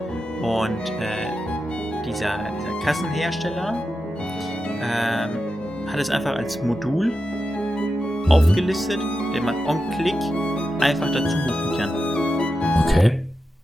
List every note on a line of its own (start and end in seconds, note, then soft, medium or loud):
0.00 0.13 E2 soft
0.00 0.12 E3 soft
0.00 0.12 F#3 soft
0.00 0.12 F#4 soft
0.00 0.12 A#4 soft
0.09 1.42 D#2 soft
0.09 0.18 D#3 medium
0.09 0.77 B4 medium
0.24 0.49 D#3 soft
0.33 0.55 D#3 medium
0.40 0.64 F#3 soft
0.55 0.81 G#3 medium
0.55 0.79 F#4 soft
0.70 0.95 B4 soft
0.79 1.03 F#3 medium
0.79 1.01 D#5 medium
0.85 1.10 F#4 soft
1.01 1.92 D#3 medium
1.01 1.26 B4 soft
1.01 1.26 F#5 medium
1.16 1.41 F#4 soft
1.25 1.38 G#5 medium
1.31 1.47 F#3 soft
1.36 1.47 A#5 medium
1.46 2.78 D#2 medium
1.46 1.55 G#5 medium
1.62 1.86 D#3 soft
1.69 1.91 F#5 medium
1.78 2.01 G#3 soft
1.92 2.38 D#3 medium
1.92 2.16 F#4 soft
1.92 2.00 G#5 medium
2.08 2.32 C5 soft
2.13 2.18 F#5 medium
2.22 2.47 G#4 soft
2.22 2.37 A5 medium
2.35 2.82 G#3 soft
2.35 2.61 C5 soft
2.35 2.60 G#5 medium
2.52 2.76 F#4 soft
2.59 2.82 C6 medium
2.67 2.83 G#3 soft
2.80 4.15 E2 medium
2.80 3.29 F#3 medium
2.80 3.06 C#6 medium
2.97 3.22 E3 soft
3.04 3.73 G#5 medium
3.12 3.37 G#3 soft
3.27 3.72 E3 soft
3.27 3.52 E4 soft
3.43 3.67 C#5 soft
3.58 3.82 G#4 soft
3.73 4.20 D#3 soft
3.73 3.97 C#5 soft
3.73 3.81 G#5 medium
3.88 4.12 E4 soft
4.03 4.19 G#3 soft
4.17 4.64 F#2 soft
4.17 4.66 C#3 soft
4.17 4.66 F#5 medium
4.35 4.60 A3 soft
4.50 4.64 D#4 soft
4.50 4.64 C#5 soft
4.65 5.11 G#2 soft
4.65 5.14 C#3 soft
4.65 5.11 E5 medium
4.82 5.06 G#3 soft
4.98 5.11 C#4 soft
4.98 5.11 C#5 soft
5.12 5.59 G#2 soft
5.12 5.62 D#3 soft
5.12 5.36 D#5 medium
5.28 5.54 G#3 soft
5.35 5.49 C#5 medium
5.45 5.59 D#4 soft
5.45 5.60 C5 soft
5.45 5.59 C5 soft
5.60 7.03 C#2 soft
5.60 6.05 E3 soft
5.60 6.11 C5 medium
5.78 6.04 G#2 soft
5.94 6.20 G#3 soft
6.09 6.18 G#3 medium
6.09 6.37 E4 soft
6.09 6.83 C#5 soft
6.27 6.53 G#4 soft
6.36 6.61 F#3 soft
6.43 6.69 E4 soft
6.59 6.83 E3 soft
6.59 6.85 G#4 soft
6.76 7.01 E4 soft
6.84 6.92 D#3 soft
6.92 7.08 G#3 soft
7.05 7.30 C#2 soft
7.05 8.46 G#3 medium
7.05 7.55 E5 medium
7.32 7.53 G#3 soft
7.32 7.53 C#4 soft
7.32 7.53 G#4 soft
7.54 7.77 G#3 soft
7.54 7.77 C#4 soft
7.54 7.77 G#4 soft
7.54 7.76 G#5 medium
7.77 8.01 G#3 soft
7.77 8.01 C#4 soft
7.77 8.01 G#4 soft
7.77 7.85 B5 medium
8.01 8.24 G#3 soft
8.01 8.25 C#4 soft
8.01 8.25 G#4 soft
8.01 8.26 C#6 medium
8.24 8.47 G#3 soft
8.24 8.48 C#4 soft
8.24 8.48 G#4 soft
8.24 8.48 E6 medium
8.49 8.72 C#2 soft
8.49 9.85 A3 medium
8.49 8.57 F#6 medium
8.72 8.94 A3 soft
8.72 8.95 C#4 soft
8.72 8.95 F#4 soft
8.72 8.80 C#6 medium
8.95 9.17 A3 soft
8.95 9.17 C#4 soft
8.95 9.18 F#4 soft
8.95 9.21 D#6 medium
9.20 9.40 A3 soft
9.20 9.40 C#4 soft
9.20 9.41 F#4 soft
9.20 9.44 C#6 medium
9.42 9.63 A3 soft
9.42 9.63 C#4 soft
9.42 9.63 F#4 soft
9.42 9.67 B5 medium
9.66 9.86 A3 soft
9.66 9.86 C#4 soft
9.66 9.87 F#4 soft
9.66 9.90 A5 medium
9.88 10.10 C#2 medium
9.88 12.58 E3 medium
9.88 10.33 G#5 medium
10.11 10.31 G#3 soft
10.11 10.32 C#4 soft
10.11 10.32 E4 soft
10.33 10.54 G#3 soft
10.33 10.54 C#4 soft
10.33 10.54 E4 medium
10.33 10.56 C#6 medium
10.56 10.77 G#3 soft
10.56 10.77 C#4 soft
10.56 10.78 E4 soft
10.56 10.65 D#6 medium
10.79 11.00 G#3 soft
10.79 11.00 C#4 soft
10.79 11.00 E4 medium
10.79 10.88 E6 medium
11.01 11.23 G#3 soft
11.01 11.23 C#4 soft
11.01 11.23 E4 medium
11.01 11.27 F#6 medium
11.25 11.47 E2 medium
11.25 11.50 G#6 loud
11.48 11.68 G#3 soft
11.48 11.69 C#4 medium
11.48 11.69 E4 medium
11.48 11.73 D#6 medium
11.70 11.91 G#3 medium
11.70 11.91 C#4 medium
11.70 11.91 E4 medium
11.70 11.94 E6 medium
11.94 12.14 G#3 medium
11.94 12.14 C#4 medium
11.94 12.15 E4 medium
11.94 12.18 D#6 medium
12.16 12.37 G#3 medium
12.16 12.37 C#4 medium
12.16 12.37 E4 medium
12.16 12.39 C#6 loud
12.39 12.59 G#3 medium
12.39 12.60 C#4 medium
12.39 12.60 E4 medium
12.39 12.47 B5 loud
12.61 12.84 E2 medium
12.61 12.71 E3 medium
12.61 13.01 G#5 loud
12.85 13.01 E3 medium
12.85 13.01 G#3 medium
12.85 13.01 B3 medium
12.85 13.01 E4 medium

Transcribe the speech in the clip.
Und äh, dieser, dieser Kassenhersteller ähm, hat es einfach als Modul Mhm. aufgelistet, den man on-click einfach dazu buchen kann. Okay.